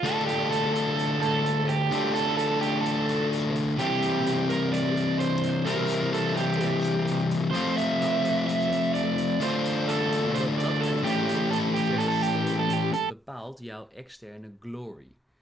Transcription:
<<
  \new Staff \with { instrumentName = "Overdriven electric guitar" } { \time 4/4 \key d \minor \tempo 4 = 128 a'8 g'8 a'8 a'4 a'4 g'8~ | g'8 a'8 a'8 g'8 a'4 r4 | g'4. bes'8 d''4 c''4 | bes'4 a'8 g'2 r8 |
c''8 e''4. e''4 d''4 | c''4 a'4 c''8 d''8 a'8 g'8~ | g'8 a'8 g'8 a'16 a'16 g'8. a'16 g'8 a'8 | }
  \new Staff \with { instrumentName = "Distorted electric guitar" } { \time 4/4 \key d \minor <d a d' f' a'>1 | <d a d' f' a'>1 | <c e g c' e'>1 | <c e g c' e'>1 |
<f a c' f'>1 | <d a d' f'>2.~ <d a d' f'>8 <a, e a cis' e'>8~ | <a, e a cis' e'>2.~ <a, e a cis' e'>8 r8 | }
  \new DrumStaff \with { instrumentName = "Drums" } \drummode { \time 4/4 hh8 hh8 hh8 hh8 hh8 hh8 hh8 hh8 | hh8 hh8 hh8 hh8 hh8 hh8 hh8 hh8 | hh8 hh8 hh8 hh8 hh8 hh8 hh8 hh8 | hh8 hh8 hh8 hh8 hh8 hh8 hh8 hh8 |
hh8 hh8 hh8 hh8 hh8 hh8 hh8 hh8 | hh8 hh8 hh8 hh8 hh8 hh8 hh8 hh8 | hh8 hh8 hh8 hh8 hh8 hh8 hh8 hh8 | }
>>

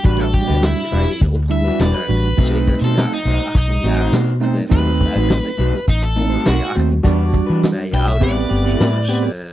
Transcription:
<<
  \new Staff \with { instrumentName = "Overdriven electric guitar" } { \time 4/4 \key e \minor \tempo 4 = 103 b'16 a'16 g'8 e'4 r8 e''8 d''16 b'8.~ | b'8. a'8 dis'8. dis'4 r4 | b'2 dis'16 a'8. fis'8 r8 | r4. g''16 e''16 d''2 | }
  \new Staff \with { instrumentName = "Clean electric guitar" } { \time 4/4 \key e \minor <g d' fis' b'>16 r8 <d' fis' b'>16 r8 <g d' fis' b'>16 r4 <d' fis' b'>16 <g d' fis' b'>16 r8. | <a dis' fis' c''>16 r8 <dis' fis' c''>16 r8 <a dis' fis' c''>16 r4 <dis' fis' c''>16 <a dis' fis' c''>16 r8. | <a dis' fis' c''>16 r8 <dis' fis' c''>16 r8 <a dis' fis' c''>16 r4 <dis' fis' c''>16 <a dis' fis' c''>16 r8. | <g d' fis' b'>16 r8 <d' fis' b'>16 r8 <g d' fis' b'>16 r16 <g c' e' b'>16 r8 <c' e' b'>16 <g c' e' b'>16 r8. | }
  \new Staff \with { instrumentName = "Horn section" } { \time 4/4 \key e \minor r1 | <a c' dis' a'>4 r2 r8 <c' dis' a' c''>16 r16 | <a c' dis' a'>4 r2 r8 <c' dis' a' c''>16 r16 | <d' fis' d''>4 r4 <a b g' b'>4 r8 <b c' g' b'>16 r16 | }
  \new Staff \with { instrumentName = "Tine electric piano" } { \time 4/4 \key e \minor <g d' fis'>4. r4 <g d' e'>8 r8 <g d' fis'>8 | <a c' dis'>4. r4 <a c' fis'>8 r8 <a c' dis'>8 | <a c' dis'>4. r4 <a c' dis'>8 r8 <a c' fis'>8 | <g d' fis'>4. r8 <b c' g'>8 <b c' g'>8 r8 <b c' g'>8 | }
  \new Staff \with { instrumentName = "Fingered electric bass" } { \clef bass \time 4/4 \key e \minor a,,8. d,8 r16 e,,16 r16 d,4 e,,16 r16 a,,8 | b,,8. b,8 r16 b,,16 r16 b,,8 a,,8 b,4 | dis,8. a,,8 r16 b,,16 r16 a,,4 b,,16 r16 dis,8 | e,8. e8 r16 b,,8 a,,8 g,,8 a,4 | }
  \new DrumStaff \with { instrumentName = "Drums" } \drummode { \time 4/4 <hh bd>8 <hh bd>8 <hh sn tamb>8 hh8 <hh bd>8 hh8 <hh sn tamb>8 hh8 | <hh bd>8 <hh bd>8 <hh sn tamb>8 hh8 <hh bd>8 hh8 <hh sn tamb>8 hh8 | <hh bd>8 <hh bd>8 <hh sn tamb>8 hh8 <hh bd>8 hh8 <hh sn tamb>8 hh8 | <hh bd>8 <hh bd>8 <hh sn tamb>8 hh8 <hh bd>8 hh8 <hh sn tamb>8 hh8 | }
>>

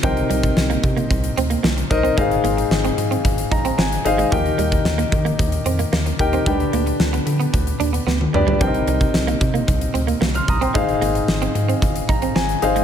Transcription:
<<
  \new Staff \with { instrumentName = "Grand piano" } { \time 4/4 \key c \minor \tempo 4 = 112 << { r1 | r2 r8 bes''8 aes''8 ees''8 | r1 | r1 |
r2. r16 <c''' f'''>16 <bes'' ees'''>16 <g'' c'''>16~ | <g'' c'''>16 r2 r16 bes''8 aes''8 f''8 | } \\ { <c ees' bes' c'' g''>4. r2 <ees' bes' c'' ees''>8 | <aes, ees' aes' c'' f''>4. r2 <ees' aes' c'' f''>8 | <ees ees' g' bes' g''>4. r2 <ees' g' bes' g''>8 | <d d' g' b' g''>4. r2 <d' g' b' d''>8 |
<c d' ees' bes' c'' g''>4. r2 r8 | <aes, ees' aes' c'' f''>4. r2 <ees' aes' c''>8 | } >> }
  \new Staff \with { instrumentName = "Clean electric guitar" } { \time 4/4 \key c \minor f16 r16 g16 r8 bes16 r16 bes16 r8 c'16 bes16 bes16 r8 c'16 | aes16 r16 bes16 r8 c'16 r16 c'16 r8 ees'16 c'16 c'16 r8 aes16 | f16 r16 g16 r8 bes16 r16 bes16 r8 c'16 bes16 bes16 r8 c'16 | g16 r16 bes16 r8 b16 r16 b16 r8 d'16 b16 b16 r8 g16 |
f16 r16 g16 r8 bes16 r16 bes16 r8 c'16 bes16 bes16 r8 c'16 | aes16 r16 bes16 r8 c'16 r16 c'16 r8 ees'16 c'16 c'16 r8 aes16 | }
  \new Staff \with { instrumentName = "Analog synth bass" } { \clef bass \time 4/4 \key c \minor c,8 c,8 c,8 c8 c,8 d,8 c,8 c,8 | aes,,8 aes,,8 aes,,8 aes,8 aes,,8 bes,,8 aes,,8 aes,,8 | ees,8 ees,8 ees,8 ees8 ees,8 f,8 ees,8 ees,8 | d,8 d,8 d,8 d8 d,8 ees,8 d,8 d,8 |
c,8 c,8 c,8 c8 c,8 d,8 c,8 c,8 | aes,,8 aes,,8 aes,,8 aes,8 aes,,8 bes,,8 aes,,8 aes,,8 | }
  \new DrumStaff \with { instrumentName = "Drums" } \drummode { \time 4/4 <hh bd>16 hh16 hh16 <hh bd>16 sn16 hh16 <hh bd>16 hh16 <hh bd>16 hh16 hh16 hh16 sn16 hh16 <hh bd>16 hh16 | <hh bd>16 hh16 hh16 hh16 sn16 hh16 hh16 hh16 <hh bd>16 hh16 <hh bd>16 hh16 sn16 hh16 hh16 hh16 | <hh bd>16 hh16 hh16 <hh bd>16 sn16 hh16 <hh bd>16 hh16 <hh bd>16 hh16 hh16 hh16 sn16 hh16 <hh bd>16 hh16 | <hh bd>16 hh16 hh16 hh16 sn16 hh16 hh16 hh16 <hh bd>16 hh16 hh16 hh16 sn16 tommh16 toml16 tomfh16 |
<hh bd>16 hh16 hh16 <hh bd>16 sn16 hh16 <hh bd>16 hh16 <hh bd>16 hh16 hh16 hh16 sn16 hh16 <hh bd>16 hh16 | <hh bd>16 hh16 hh16 hh16 sn16 hh16 hh16 hh16 <hh bd>16 hh16 <hh bd>16 hh16 sn16 hh16 hh16 hh16 | }
>>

